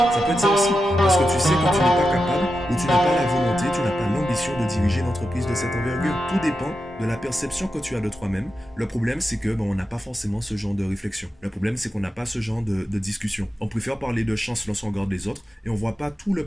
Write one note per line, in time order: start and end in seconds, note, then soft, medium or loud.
0.00 0.89 F2 medium
0.00 1.51 C3 medium
0.00 0.27 F3 medium
0.00 0.38 A#3 medium
0.27 2.12 F3 medium
0.43 0.98 G3 medium
0.89 4.74 F2 medium
0.98 1.44 F3 medium
1.44 1.65 D#3 medium
1.51 2.87 C3 medium
1.65 1.71 F3 medium
1.71 1.79 G3 medium
1.80 2.64 F3 medium
2.12 2.75 F3 medium
2.75 3.50 F3 medium
2.87 5.37 C3 medium
2.87 7.79 F3 medium
3.50 4.13 F3 medium
4.13 5.98 F3 medium
4.74 11.89 F2 medium
5.37 12.52 C3 medium
5.98 12.99 F3 medium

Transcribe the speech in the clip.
Ça peut être ça aussi. Parce que tu sais que tu n'es pas capable ou tu n'as pas la volonté, tu n'as pas l'ambition de diriger une entreprise de cette envergure. Tout dépend de la perception que tu as de toi-même. Le problème, c'est que on n'a pas forcément ce genre de réflexion. Le problème, c'est qu'on n'a pas ce genre de, discussion. On préfère parler de chance lorsqu'on regarde les autres et on voit pas tout le